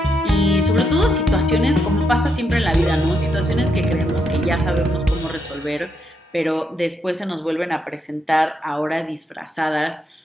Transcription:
Already playing: E4
0.04 C#2, closed hi-hat
0.28 D#2 D#4 G#4, kick, closed hi-hat
0.54 closed hi-hat
0.66 F#2
0.78 F#4, snare, closed hi-hat
0.90 D#2
1.03 F#4, kick, closed hi-hat
1.27 D#2 C#4, kick, closed hi-hat
1.51 D#2 D#4, closed hi-hat
1.76 F#4, snare, closed hi-hat
1.88 D#2
2.01 D#4, closed hi-hat
2.12 D#2
2.25 D#4, closed hi-hat
2.49 D#2, snare
2.66 floor tom
2.74 D#2 D#4 F#4, kick, crash
2.82 A#4
2.86 D#5
2.99 high tom
3.07 high tom
3.16 high tom
3.24 high tom
3.33 high tom
3.41 high tom
3.50 mid tom
3.58 mid tom
3.67 mid tom
3.75 mid tom
3.83 mid tom
3.92 mid tom
4.01 mid tom
4.09 mid tom
4.18 mid tom
4.26 mid tom
4.35 mid tom
4.43 mid tom
4.51 floor tom
4.60 floor tom
4.68 floor tom
4.77 floor tom
4.85 floor tom
5.07 kick, crash

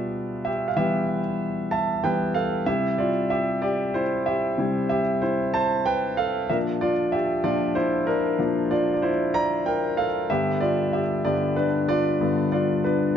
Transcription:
Already playing: B2 G3 B3 F4 G4 B4 D5 E5 F5
0.45 G4 E5
0.68 F5
0.76 E3 G3 B3 G4 E5
1.71 E5 A5
2.03 E3 G3 B3 B4 G5
2.34 A4 F5
2.66 C3 G3 E4 G4 E5
2.98 F4 D5
3.30 G4 E5
3.62 G4 D5
3.94 E4 C5
4.26 G4 E5
4.58 C3 G3 E4
4.89 G4 E5
5.22 E4 C5
5.54 C5 A5
5.86 B4 G5
6.17 A4 F5
6.49 A#2 F3 D4 A#4 E5
6.81 F4 D5
7.12 G4 E5
7.44 A#2 F3 D4 F4 D5
7.75 E4 C5
8.07 D4 A#4
8.38 A#2 F3 D4
8.71 F4 D5
8.94 D5
9.02 E4 C5
9.34 D5 A#5
9.66 A#4 G5
9.97 A4 F5
10.30 G2 D3 B3 G4 E5
10.61 F4 D5
10.93 G4 E5
11.24 G2 D3 B3 G4 D5
11.56 D4 B4
11.89 F4 D5
12.20 G2 D3 B3
12.52 F4 D5
12.84 D4 B4

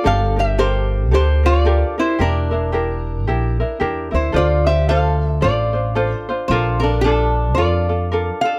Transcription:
0.04 G1 D4 G4 A4 A#4 F5
0.36 D4 G4 A#4 E5
0.58 D4 G4 A4 A#4 C5
1.11 D2 D4 G4 A4 A#4 C5
1.43 D4 F4 G4 A#4 D5
1.65 D4 G4 A4 A#4
1.98 D4 E4 G4 A#4 C5
2.19 E1 D4 E4 G4 A#4
2.51 D4 E4 A#4
2.72 D4 E4 G4 A#4
3.26 A#1 D4 E4 G4 A#4
3.60 D4 E4 A#4
3.80 E2 D4 E4 G4 A#4
4.11 D2 D4 E4 A#4 C5
4.16 E4
4.32 D2 D4 F4 A4 C5 D5
4.38 F4
4.66 D4 F4 G4 C5 E5
4.88 D4 F4 A4 C5 F5
5.25 E5
5.41 A1 D4 F4 A4 C5 D5
5.73 D4 F4 C5
5.95 D4 F4 A4 C5
6.14 C5
6.29 D4 F4 C5
6.48 A#1 D4 F4 A#4 C5
6.52 F4 A4
6.80 D4 F4 A4 A#4
6.84 D4
7.01 D4 F4 A4
7.06 A4
7.55 D4 F4 A#4 D5
7.59 F2 A4
7.89 D4 F4 A4
8.12 D4 F4 A4 A#4
8.41 F4 A4 F5
8.45 D4 A4

